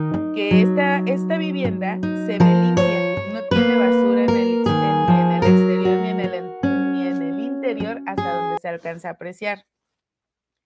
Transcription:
Already playing: D#3 D#4 A#4
0.14 muted steel-string acoustic guitar stroke
0.51 F#3
1.64 muted steel-string acoustic guitar stroke
2.03 D#4
2.40 F3 A#4
2.77 C#5
3.17 muted steel-string acoustic guitar stroke
3.51 B4
3.56 A#3
4.28 A#4
4.66 D#3 G#4
5.08 F3
5.42 A#4
5.46 F#3
5.85 F#4
6.24 muted steel-string acoustic guitar stroke
6.63 C#4
7.80 muted steel-string acoustic guitar stroke
8.18 G#4

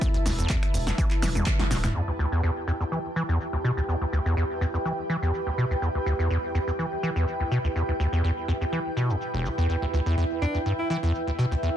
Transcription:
Already playing: E4 B4 E5 A5
0.01 E2, kick, closed hi-hat, shaker
0.14 D2, closed hi-hat
0.26 E1 D2, snare, open hi-hat, shaker
0.38 E2, closed hi-hat, shaker
0.49 E2, kick, clap, closed hi-hat, shaker
0.63 finger snap, closed hi-hat
0.74 E1 E2, open hi-hat, shaker
0.87 E2, snare, closed hi-hat, shaker
0.98 E3, kick, closed hi-hat, shaker
1.11 clap, closed hi-hat
1.22 E1 E3, finger snap, snare, open hi-hat, high tom, shaker
1.35 E2, closed hi-hat, high tom, shaker
1.46 kick, clap, closed hi-hat, mid tom, shaker
1.59 D2, snare, closed hi-hat, mid tom
1.71 D1 B2, snare, open hi-hat, shaker
1.83 D2, finger snap, snare, closed hi-hat, mid tom, shaker
1.95 E2 E4 G4 G5, shaker
2.08 D2
2.19 D2, shaker
2.32 E2, shaker
2.43 E2, shaker
2.63 B4
2.68 E2, shaker
2.80 E2, shaker
2.87 G5
2.92 E3, shaker
3.16 E3, shaker
3.29 E2, shaker
3.41 shaker
3.53 D2
3.64 B2, shaker
3.77 D2, shaker
3.89 E2, shaker
4.01 D2
4.13 D2, shaker
4.26 E2, shaker
4.37 E2, shaker
4.61 E2, shaker
4.74 E2, shaker
4.85 E3, shaker
5.10 E3, shaker
5.22 E2, shaker
5.34 shaker
5.47 D2
5.58 B2, shaker
5.71 D2, shaker
5.82 E2, shaker
5.95 D2
6.06 D2, shaker
6.19 E2, shaker
6.30 E2, shaker
6.55 E2, shaker
6.68 E2, shaker
6.79 E3, shaker
7.03 E3, shaker
7.16 E2, shaker
7.28 shaker
7.40 D2
7.51 B2, shaker
7.64 D2, shaker
7.76 E2, shaker
7.89 D2
8.00 D2, shaker
8.13 E2, shaker
8.24 E2, shaker
8.48 E2, shaker
8.61 E2, shaker
8.73 E3, shaker
8.97 B2, shaker
9.10 E2, shaker
9.22 shaker
9.34 E1
9.45 D2, shaker
9.58 E2, shaker
9.69 E2 E4 E5, shaker
9.82 D2
9.93 D2, shaker
10.06 E2, shaker
10.18 E2, shaker
10.42 E2 D4, shaker
10.55 E2, shaker
10.66 G2, shaker
10.79 E4
10.90 E3 E4, shaker
11.03 E2, shaker
11.15 shaker
11.27 D2
11.39 B2, shaker
11.51 D2, shaker
11.63 E2, shaker

